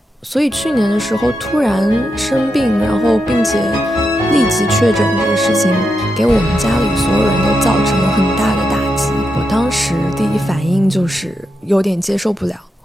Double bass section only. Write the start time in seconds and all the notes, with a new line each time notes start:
0.51 C#2
0.75 C#2
0.98 C#2
1.21 C#2
1.45 C#2
1.67 C#2
1.90 C2
2.13 C2
2.36 C2
2.59 C2
2.82 C2
3.04 C2
3.26 C#2
3.49 C#2
3.72 C#2
3.95 C#2
4.19 A1
4.44 A1
4.68 G#1
4.93 G#1
5.18 G#1
5.45 G#1
5.72 G#1
6.01 G#1
6.29 C#2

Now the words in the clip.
所以去年的时候突然生病，然后并且。立即确诊这个事情给我们家里所有人都造成了很大的打击。我当时第一反应就是有点接受不了。